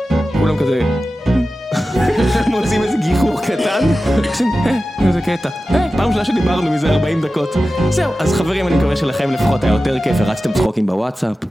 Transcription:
Already playing: C#5
0.10 D#2 D#3 G#3 B3 D#4 G#4
0.33 G#1 D#3 G#3 B3 D#4 G#4 B4
0.80 D#2 D#3 G#3 B3 D#4 G#4 B4
1.25 B1 B2 F#3 B3 D#4 F#4 D#5
1.73 F#5
1.95 F#1 B2 F#3 B3 D#4 F#4
2.12 A#5
2.18 B1 B2 F#3 B3 D#4 F#4 G#5
2.53 G#5
2.64 F#1 B2 F#3 B3 D#4 F#4
2.88 F#5
3.10 C#2 C#3 F3 G#3 C#4 F4 F5
3.57 D#5
3.81 G#1 C#3 F3 G#3 C#4 F4
4.04 C#2 C#3 F3 G#3 C#4 F4 C#5
4.28 A#5
4.52 G#1 C#3 F3 G#3 C#4 F4
4.75 G#5
4.98 F#1 F#3 A#3 C#4 G#4 F#5
5.21 G#5
5.69 C#2 F#3 A#3 C#4 G#4 F5
5.92 F#1 F#3 A#3 C#4 G#4 F#5
6.16 G#5
6.38 C#2 F#3 A#3 C#4 G#4
6.61 F5
6.85 G#1 D#3 F#3 C4 D#4 G#4 D#5
7.08 C#5
7.31 C5
7.54 D#2 D#3 F#3 C4 D#4 G#4
7.77 G#1 D#3 F#3 C4 D#4 G#4
8.23 D#2 D#3 F#3 C4 D#4 G#4
8.48 B1
8.70 C#2 C#3 F3 G#3 C#4 F4 C#5
9.17 F5
9.39 G#1 C#3 F3 G#3 C#4 F4
9.62 C#2 C#3 F3 G#3 C#4 F4 F#5
9.98 F5
10.09 G#1 C#3 F3 G#3 C#4 F4 D#5
10.55 F#1 C#3 F#3 A#3 C#4 F#4 C#5

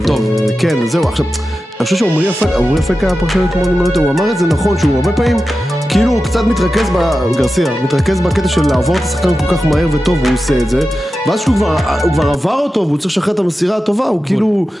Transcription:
0.04 B2 C#5, kick, cross-stick
0.16 closed hi-hat
0.26 C#5
0.38 closed hi-hat
0.48 closed hi-hat
0.69 B4, closed hi-hat
0.81 cross-stick
0.92 A4
1.03 D2, kick, closed hi-hat
1.35 closed hi-hat
1.57 reverse cymbal
1.79 C#5
2.00 B4
2.22 A4
2.44 F#1 A4 C#5 F#5 G#5 F#6, kick, closed hi-hat, impact
2.65 B4
2.77 F#1, kick, closed hi-hat
3.09 closed hi-hat
3.30 G#5, clap, closed hi-hat
3.52 C#5, cross-stick
3.64 closed hi-hat
3.74 C#5
3.85 closed hi-hat
3.96 closed hi-hat
4.17 B4 D5 A5, closed hi-hat
4.39 A4
4.51 D2, kick, closed hi-hat
4.73 F2
4.83 D2, kick, clap, closed hi-hat
5.04 F#5, closed hi-hat
5.26 D2 C#5, kick, cross-stick
5.38 closed hi-hat
5.48 B4, clap
5.60 D3
5.69 A4 D5, closed hi-hat
5.82 closed hi-hat
5.91 B1 C#5 D5 F#5 B5 C#6, kick, closed hi-hat
6.13 D2 B4
6.25 B1, kick, closed hi-hat
6.57 closed hi-hat
6.78 G#5, clap, closed hi-hat
7.00 C#5, cross-stick
7.12 closed hi-hat
7.22 B2 C#5
7.33 closed hi-hat
7.39 B1
7.44 closed hi-hat
7.65 B4 D5 A5 F#6, closed hi-hat
7.77 cross-stick
7.87 A4
7.99 D2, kick, closed hi-hat
8.31 D2, kick, closed hi-hat
8.52 D5, closed hi-hat
8.58 closed hi-hat
8.64 closed hi-hat
8.69 closed hi-hat
8.74 D2 C#5, kick
8.86 closed hi-hat
8.96 B4 F#5, clap
9.17 A4 D5, closed hi-hat
9.29 closed hi-hat
9.39 F#1 A4 C#5 F#5 G#5, kick, closed hi-hat
9.61 B4
9.73 F#1, kick, closed hi-hat
10.05 closed hi-hat
10.26 G#5, clap, closed hi-hat
10.48 C#5, cross-stick
10.60 closed hi-hat
10.70 C#5
10.81 closed hi-hat
10.91 closed hi-hat
11.13 B4 D5 A5 F#6, closed hi-hat
11.35 A4
11.46 D2, kick, closed hi-hat
11.68 F2
11.78 D2, kick, clap, closed hi-hat
12.00 F#5, closed hi-hat
12.22 D2 C#5, kick, cross-stick

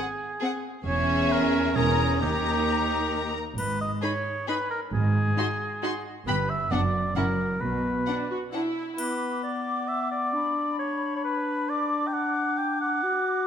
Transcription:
Already playing: G#4
0.40 C4 G#4 F#5
0.85 E1 E2 C#4 G#4 C#5 E5
1.32 A#4
1.75 E1 E2 C#4 G#4 A#4 A#5
2.20 D#2 D#4 G4 A#4 A#5
3.57 G#1 G#2 B4, triangle
3.81 D#5
4.02 D#4 G#4 C#5 B5
4.47 D#4 G#4 B4 B5
4.70 A#4
4.92 G#1 G#2 G#4
5.37 D#4 F#4 C6
5.83 D#4 F#4 C6
6.27 G1 G2 B3 G4 B4 B5
6.50 E5
6.71 F#1 F#2 B3 D4 D5 F#5
7.15 F#1 F#2 C#4 E4 A#4 F#5
7.61 B1 B2 B4
8.07 D4 F#5
8.31 F#4
8.53 D4 E4 F#5
8.98 B3 B4 D6, triangle
9.43 D5
9.88 E5
10.11 D5
10.33 D4 B5
10.79 C#5
11.16 C#5
11.24 B4
11.68 D5 D6
12.07 G5
12.13 F#5
12.58 G5
12.81 F#5
13.03 F#4

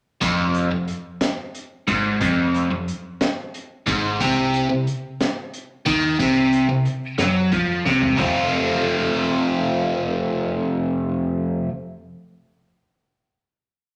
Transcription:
0.21 F1 F2, kick, closed hi-hat, shaker
0.54 closed hi-hat, shaker
0.71 F1 F2
0.88 closed hi-hat, shaker
1.21 snare, closed hi-hat, shaker
1.55 closed hi-hat
1.88 G#1 G#2, kick, closed hi-hat
2.21 F1 F2, kick, closed hi-hat, shaker
2.54 closed hi-hat, shaker
2.70 F1 F2
2.88 closed hi-hat, shaker
3.21 snare, closed hi-hat, shaker
3.54 closed hi-hat
3.86 G#1 G#2, kick, closed hi-hat
4.20 C2 C3, kick, closed hi-hat, shaker
4.54 closed hi-hat, shaker
4.69 C2 C3
4.87 closed hi-hat, shaker
5.21 snare, closed hi-hat, shaker
5.54 closed hi-hat
5.86 D#2 D#3, kick, closed hi-hat
6.19 C2 C3, kick, closed hi-hat, shaker
6.37 shaker
6.53 closed hi-hat, shaker
6.69 C2 C3
6.85 closed hi-hat
7.03 shaker
7.18 F#2 F#3, snare, closed hi-hat, shaker
7.52 F2 F3, kick, closed hi-hat
7.69 shaker
7.85 C2 C3, snare
8.02 floor tom
8.17 F1 F2 C3 F3 A3 C4, kick, floor tom, crash, shaker
8.21 F4

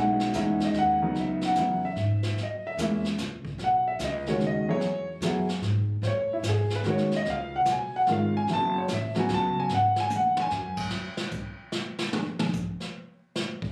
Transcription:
Already playing: B1 G#3 C#4 D#4 E4
0.00 F#5
0.20 snare
0.33 E2 G#3 C#4 D#4 E4, snare, hi-hat pedal
0.60 snare
0.65 D#5
0.74 D#2, snare
0.79 F#5
1.02 C#3 F#3 B3 D#4
1.15 C#2, brush sweep, snare
1.20 E5
1.41 F#5, snare
1.55 E2 C#3 F#3 B3 E4, snare, hi-hat pedal
1.85 E5
1.96 G#2, snare
2.23 snare
2.36 F#2, brush sweep, snare
2.43 D#5
2.67 E5
2.77 E2 G#3 A#3 C#4 E4, snare, hi-hat pedal
3.05 snare
3.18 C#2, snare, hi-hat pedal
3.44 muted upright bass stroke, kick
3.58 B1, brush sweep, snare
3.64 F#5
3.88 E5
3.99 C#2, snare, hi-hat pedal
4.04 D#5
4.26 D#3 G#3 C#4 F#4 C#5, snare
4.39 D#2, snare
4.47 D#5
4.69 F#3 B3 E4 G#4 C#5
4.80 E2, brush sweep, snare
5.21 F#2 F#3 B3 E4 G#4, snare, hi-hat pedal
5.48 snare
5.61 G#2, snare
6.02 A2 C5, brush sweep, snare
6.07 C#5
6.33 E4
6.43 G#2, snare, hi-hat pedal
6.49 G#4
6.70 snare
6.76 B4
6.84 D#2 D#3 G#3 C#4 F#4, snare
6.90 C#5
6.98 snare
7.11 snare
7.16 D#5
7.25 C#2, brush sweep, snare
7.30 F5
7.56 F#5
7.65 B1, snare, hi-hat pedal
7.72 G#5
7.96 F#5
8.07 G#1 D#3 G#3 C#4 F4, snare
8.12 F5
8.37 G#5
8.47 F#1 C#3 F#3 B3 E4, brush sweep, snare
8.53 A5
8.78 C#5
8.88 A1, snare, hi-hat pedal
8.94 E5
9.14 C#3 F#3 B3 F#4, snare
9.19 G#5
9.29 C#2, snare
9.34 A5
9.56 G#5, muted upright bass stroke
9.69 G#2, snare
9.74 F#5
9.96 G#5, snare
10.10 E2, hi-hat pedal, high tom
10.16 F#5
10.37 muted upright bass stroke, mid tom
10.42 G#5
10.50 F#2, snare
10.77 kick, crash
10.90 snare
11.17 snare
11.31 kick, hi-hat pedal
11.72 snare
11.99 snare
12.13 mid tom
12.39 mid tom
12.53 kick, hi-hat pedal
12.80 snare
13.36 snare
13.62 kick

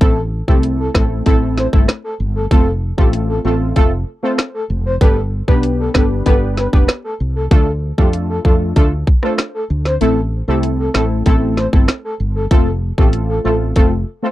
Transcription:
0.01 A1 A3 C4 E4 A4, kick, closed hi-hat
0.48 C2 A3 C4 E4 G4 A4, kick
0.63 closed hi-hat
0.80 A4
0.94 A1 A3 C4 E4 A4, kick, cross-stick, snare
1.26 A1 A3 C4 E4 A4, kick, closed hi-hat
1.57 C5, snare
1.73 G1 A3 C4 E4 A4, kick
1.88 cross-stick, snare, closed hi-hat
2.04 A4
2.20 G1
2.35 A4
2.51 F1 A3 C4 F4 A4, kick, closed hi-hat
2.98 A1 A3 C4 F4 G4 A4, kick
3.13 closed hi-hat
3.29 A4
3.44 A1 A3 C4 F4 A4
3.76 F1 A3 C4 F4 A4, kick, closed hi-hat
4.22 A3 C4 F4 A4 C5
4.38 cross-stick, snare, closed hi-hat
4.54 A4
4.70 F1
4.86 C5
5.01 G1 B3 D4 G4 A4 B4, kick, closed hi-hat
5.48 B1 B3 D4 G4 B4, kick
5.63 closed hi-hat
5.80 A4
5.94 G1 B3 D4 G4 A4 B4, kick, cross-stick, snare
6.26 G1 B3 D4 G4 A4 B4, kick, closed hi-hat
6.57 B4, snare
6.73 F1 B3 D4 G4 B4, kick
6.88 cross-stick, snare, closed hi-hat
7.04 A4
7.20 C2
7.36 A4
7.51 D2 A3 D4 F4 A4, kick, closed hi-hat
7.98 F2 A3 D4 F4 G4 A4, kick
8.13 closed hi-hat
8.30 A4
8.45 F2 A3 D4 F4 A4, kick
8.76 D2 A3 D4 F4 A4, kick, closed hi-hat
9.07 kick
9.23 A3 D4 F4 A4 C5, cross-stick
9.38 cross-stick, snare, closed hi-hat
9.54 A4
9.70 D2
9.85 C5, snare
10.01 A1 A3 C4 E4 A4, closed hi-hat
10.48 C2 A3 C4 E4 G4 A4
10.63 closed hi-hat
10.79 A4
10.94 A1 A3 C4 E4 A4, cross-stick, snare
11.26 A1 A3 C4 E4 A4, kick, closed hi-hat
11.57 C5, snare
11.73 G1 A3 C4 E4 A4, kick
11.88 cross-stick, snare, closed hi-hat
12.04 A4
12.20 G1
12.35 A4
12.51 F1 A3 C4 F4 A4, kick, closed hi-hat
12.98 A1 A3 C4 F4 G4 A4, kick
13.13 closed hi-hat
13.29 A4
13.44 A1 A3 C4 F4 A4
13.76 F1 A3 C4 F4 A4, kick, closed hi-hat
14.23 A3 C4 F4 A4 C5

